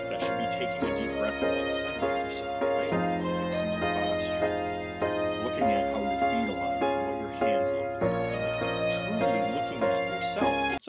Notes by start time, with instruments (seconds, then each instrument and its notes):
Already playing: grand piano A#1 A#2 C#4 F4 A#4 C5 C#5, violin section F5
0.22 grand piano C#4 F4 A#4 C5 C#5, violin section F5
0.82 grand piano C#2 C#3 C#4 F4 G#4 A#4 C#5, violin section C#5
1.12 violin section D#5
1.41 grand piano C#4 F4 G#4 A#4 C5
2.02 grand piano C#4 F4 G#4 A#4 C#5, violin section F5
2.61 grand piano C#4 F4 G#4 A#4 C#5, violin section F5
2.92 grand piano F1 F2 D#4 F4 G#4 C5 D#5
3.22 violin section C5
3.52 violin section D#5
3.81 grand piano D#4 F4 G#4 C5 F5
4.42 grand piano D#4 F4 G#4 C5 D#5, violin section F5
5.02 grand piano D#4 F4 G#4 C5 D#5, violin section D#5
5.61 grand piano C#2 C#3 C#4 F4 G#4 C#5 F5, violin section F5
6.21 grand piano C#4 F4 G#4 C#5 F5
6.81 grand piano C#4 F4 G#4 C#5 G#5
7.41 grand piano C#4 F4 G#4 C#5 F5
8.01 grand piano A#1 A#2 C#4 F4 A#4 C#5, violin section C#5
8.32 violin section D#5
8.61 grand piano C#4 F4 A#4 C5 C#5
9.21 grand piano C#4 F4 A#4 C5 C#5, violin section F5
9.81 grand piano C#4 F4 A#4 C5 C#5, violin section F5
10.41 grand piano C#2 C#3 C#4 F4 G#4 A#4 C#5, violin section G#5
10.73 violin section F5